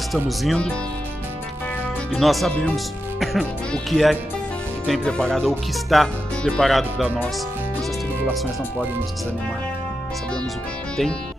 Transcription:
Already playing: upright bass A#1, sitar A#3, cuban tres G4
0.15 cuban tres A#4, maracas
0.32 upright bass G1, steel-string acoustic guitar D#3 G3 C4 G4, cuban tres G4, short guiro, maracas
0.50 steel-string acoustic guitar G3 C4 G4, sitar D#4, short guiro, maracas
0.68 steel-string acoustic guitar B2 D3 G3 B3 G4, cuban tres B3, sitar D4, long guiro, maracas
0.87 maracas
1.04 cuban tres D4, short guiro, maracas
1.22 upright bass D2, cuban tres B3, short guiro, maracas
1.41 sitar A3, muted steel-string acoustic guitar stroke, long guiro, maracas
1.60 sitar B3, cuban tres D4, maracas
1.76 upright bass C2, steel-string acoustic guitar D3 G3 B3 G4, cuban tres B3, short guiro, maracas
1.94 steel-string acoustic guitar D3 G3 B3 G4, sitar C#4, cuban tres G4, short guiro, maracas
2.10 steel-string acoustic guitar C3, sitar C#4, long guiro, maracas
2.14 steel-string acoustic guitar E3 G3 C4 E4, sitar C4
2.31 sitar E4, cuban tres C5, maracas
2.49 short guiro, maracas
2.67 upright bass G2, cuban tres G4, sitar G4, short guiro, maracas
2.85 muted steel-string acoustic guitar stroke, long guiro, maracas
3.03 cuban tres C5, maracas
3.21 upright bass A#1, steel-string acoustic guitar E3 G3 C4 E4, cuban tres G4, short guiro, maracas
3.40 steel-string acoustic guitar E3 G3 C4 E4, short guiro, maracas
3.44 sitar C4
3.58 steel-string acoustic guitar F3 A#3 D4 F4, cuban tres A#3, sitar D4, long guiro, maracas
3.77 maracas
3.94 cuban tres D4, short guiro, maracas
4.11 upright bass F2, cuban tres A#3, sitar C4, short guiro, maracas
4.29 sitar G4, muted steel-string acoustic guitar stroke, long guiro, maracas
4.48 cuban tres D4, sitar F4, maracas
4.65 upright bass F2, steel-string acoustic guitar F3 A#3 D4 F4, cuban tres A#3, short guiro, maracas
4.84 steel-string acoustic guitar A#3 D4 F4, sitar D#4, cuban tres F4, short guiro, maracas
5.02 steel-string acoustic guitar C3 F3 G#3 C4 F4, sitar F4, long guiro, maracas
5.21 cuban tres G#4, maracas
5.39 short guiro, maracas
5.54 upright bass C2, sitar D#4, cuban tres F4, short guiro, maracas
5.75 sitar A#4, muted steel-string acoustic guitar stroke, long guiro, maracas
5.94 sitar G#4, cuban tres G#4, maracas
6.10 upright bass G1, steel-string acoustic guitar F3 G#3 C4 F4, cuban tres F4, short guiro, maracas
6.30 steel-string acoustic guitar F3 G#3 C4 F4, sitar C#4, short guiro, maracas
6.47 steel-string acoustic guitar G3 B3 F4, cuban tres G3, sitar D4, long guiro, maracas
6.67 maracas
6.84 cuban tres B3, short guiro, maracas
7.01 upright bass D2, cuban tres G3, short guiro, maracas
7.21 sitar G4, muted steel-string acoustic guitar stroke, long guiro, maracas
7.38 cuban tres B3, maracas
7.56 upright bass C2, cuban tres G3, steel-string acoustic guitar G3 B3 F4, short guiro, maracas
7.74 steel-string acoustic guitar B3 F4, sitar E4, cuban tres G4, short guiro, maracas
7.91 steel-string acoustic guitar C3 E3 G3 C4 E4, long guiro, maracas
8.10 cuban tres C5, maracas
8.29 short guiro, maracas
8.46 upright bass E2, cuban tres G4, short guiro, maracas
8.63 muted steel-string acoustic guitar stroke, long guiro, maracas
8.83 cuban tres C5, maracas
8.99 upright bass F2, steel-string acoustic guitar E3 G3 C4 E4, cuban tres G4, short guiro, maracas
9.19 steel-string acoustic guitar E3 G3 C4 E4, short guiro, maracas
9.37 steel-string acoustic guitar F3 G3 C4 G4, cuban tres C4, sitar C4
9.58 sitar C4
9.74 cuban tres F4
9.91 upright bass C2
10.10 sitar E4, cuban tres C5, muted steel-string acoustic guitar stroke
10.28 sitar F4, cuban tres G4
10.45 upright bass C#2, steel-string acoustic guitar F3 G3 C4 G4
10.63 steel-string acoustic guitar G3 C4 G4, cuban tres C#4, sitar E4
10.81 steel-string acoustic guitar C#3 F3 G#3 F4, sitar C#4
11.01 sitar C4, cuban tres F4

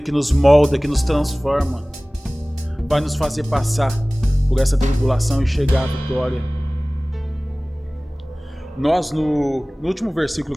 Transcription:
0.30 upright bass D2, open hi-hat
0.64 closed hi-hat
0.84 muted upright bass stroke, open hi-hat
0.95 upright bass B1, open hi-hat
1.28 closed hi-hat
1.59 upright bass E2, open hi-hat
1.94 closed hi-hat
2.13 muted upright bass stroke, open hi-hat
2.25 upright bass D#2, open hi-hat
2.58 closed hi-hat
2.79 upright bass D#2
2.90 upright bass D2, open hi-hat
3.23 upright bass A2, closed hi-hat
3.44 open hi-hat
3.56 upright bass A1, open hi-hat
3.90 closed hi-hat
4.11 open hi-hat
4.23 upright bass F#1, open hi-hat
4.58 closed hi-hat
4.81 snare, open hi-hat
4.93 upright bass A1, open hi-hat
5.30 closed hi-hat
5.42 upright bass D2
5.55 upright bass C#2, open hi-hat
5.68 upright bass D2, kick, crash
5.93 cymbal swell

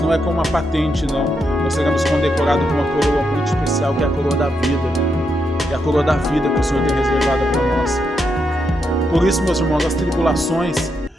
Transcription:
Already playing: analog synth pad D3 E4 F#4 C#5, tine electric piano A3 D4 E4 F#4 C#5 E5
0.12 sub bass D2, cabasa
0.31 cabasa
0.44 kick, snare, closed hi-hat, muted conga, high conga, low conga, cabasa
0.63 cabasa
0.77 cabasa
0.94 kick, high conga
1.08 sub bass D1, tine electric piano A3 D4 E4 F#4 C#5, closed hi-hat, cabasa
1.27 low conga, cabasa
1.36 tine electric piano B3, flugelhorn A#4
1.40 sub bass E2, analog synth pad E3 F#4 G#4, tine electric piano C#4 E4 F#4 G#4, flugelhorn G#4, kick, cabasa
1.60 high conga
1.73 flugelhorn C#5, closed hi-hat, muted conga, cabasa
1.91 low conga, cabasa
2.05 snare, high conga, cabasa
2.36 tine electric piano B3 C#4 E4 F#4, flugelhorn A#4, closed hi-hat, cabasa
2.41 tine electric piano C#5
2.55 high conga, low conga, cabasa
2.70 sub bass E2, flugelhorn G#4, low conga, cabasa
2.87 muted conga
3.02 sub bass B1, kick, snare, closed hi-hat, high conga, cabasa
3.20 sub bass G#2, cabasa
3.35 flugelhorn F#4, cabasa
3.52 kick, high conga, low conga
3.66 tine electric piano B3 C#4 E4 F#4 G#4, closed hi-hat, cabasa
3.85 muted conga, cabasa
3.96 sub bass E2, tine electric piano B3 C#4 E4 F#4, analog synth pad E4, kick, cabasa
4.01 tine electric piano G#4
4.17 high conga, cabasa
4.31 closed hi-hat, muted conga, low conga, cabasa
4.49 cabasa
4.63 snare, high conga, cabasa
4.81 cabasa
4.94 tine electric piano B3 C#4 E4 F#4, closed hi-hat, cabasa
4.98 tine electric piano C#5
5.13 high conga, low conga, cabasa
5.28 sub bass E2, cabasa
5.46 cabasa
5.60 kick, snare, closed hi-hat, muted conga, high conga, cabasa
5.78 cabasa
5.92 flugelhorn F#4, low conga, cabasa
6.11 kick, high conga
6.24 sub bass E1, tine electric piano B3 C#4 E4 F#4 G#4, flugelhorn G#4, closed hi-hat, cabasa
6.43 cabasa
6.55 sub bass B1, tine electric piano B3 C#4 D#4 F#4, analog synth pad B3 D#4 A#5, kick, cabasa
6.60 tine electric piano A#4
6.75 high conga, low conga
6.89 closed hi-hat, muted conga, cabasa
7.08 cabasa
7.21 snare, high conga, cabasa
7.52 tine electric piano B3 C#4 D#4 F#4, flugelhorn B4, closed hi-hat, low conga, cabasa
7.57 tine electric piano C#5
7.72 high conga, low conga, cabasa
7.86 sub bass B1, flugelhorn G#4, cabasa
8.05 muted conga
8.18 sub bass F#1, flugelhorn F#4, kick, snare, closed hi-hat, high conga, cabasa
8.36 sub bass D#2, low conga, cabasa
8.51 cabasa
8.69 kick, high conga
8.81 tine electric piano B3 C#4 D#4 F#4 A#4, closed hi-hat, cabasa
9.01 muted conga, cabasa
9.13 sub bass B1, tine electric piano B3 C#4 D#4 F#4, analog synth pad C#4, kick, low conga, cabasa
9.18 tine electric piano A#4
9.33 high conga, cabasa
9.47 closed hi-hat, muted conga, cabasa
9.66 cabasa
9.80 snare, high conga, cabasa
9.98 low conga, cabasa
10.09 tine electric piano B3 C#4 D#4 F#4, closed hi-hat, cabasa
10.14 tine electric piano C#5
10.30 high conga, low conga, cabasa
10.45 cabasa
10.63 cabasa
10.77 kick, snare, closed hi-hat, muted conga, high conga, low conga, cabasa
10.95 sub bass F#1, cabasa

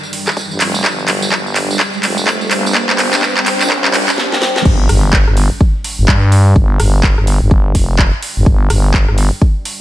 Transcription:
Already playing: analog synth pad G3 D4 D5 G5, riser
0.03 tambourine
0.13 open hi-hat
0.27 kick, cross-stick, clap, tambourine
0.37 kick, tambourine
0.51 fm bass G1, tambourine
0.61 fm bass F1, clap, open hi-hat
0.75 tambourine
0.84 fm bass G1, analog synth pad C5, kick, clap, tambourine
0.99 tambourine
1.08 clap, open hi-hat
1.22 tambourine
1.32 fm bass G1, kick, clap
1.47 tambourine
1.56 clap, open hi-hat
1.71 tambourine
1.79 kick, clap, tambourine
1.93 tambourine
2.03 fm bass F1, clap, open hi-hat
2.18 tambourine
2.27 kick, clap, tambourine
2.41 tambourine
2.51 fm bass G1, clap, open hi-hat
2.66 tambourine
2.75 kick, clap, tambourine
2.89 fm bass G1, clap, tambourine
2.99 clap, open hi-hat
3.13 fm bass G2, clap, tambourine
3.22 kick, clap, tambourine
3.37 clap, tambourine
3.46 clap, open hi-hat
3.61 fm bass A#1, clap, tambourine
3.70 kick, clap, swell
3.85 clap, tambourine
3.94 clap, open hi-hat
4.08 fm bass G1, kick, clap, tambourine
4.18 snare
4.32 snare
4.42 snare
4.56 snare
4.65 fm bass G1, analog synth pad G3 D4 D5 G5, kick, crash, impact
4.89 fm bass G1, cross-stick, open hi-hat
5.13 kick, clap
5.27 fm bass G1, cross-stick
5.37 open hi-hat
5.61 kick
5.84 open hi-hat
5.99 fm bass G1
6.08 fm bass G2, kick, clap
6.32 open hi-hat
6.56 fm bass G1, kick
6.80 fm bass G1, cross-stick, open hi-hat
7.03 kick, clap
7.18 fm bass G1, cross-stick
7.27 open hi-hat
7.42 fm bass G1
7.51 kick
7.75 fm bass F1, kick, open hi-hat
7.99 kick, clap
8.22 open hi-hat
8.37 fm bass G1
8.46 fm bass G1, kick
8.70 fm bass G1, cross-stick, open hi-hat
8.94 kick, clap
9.08 fm bass G1, cross-stick
9.18 open hi-hat
9.42 kick
9.65 open hi-hat

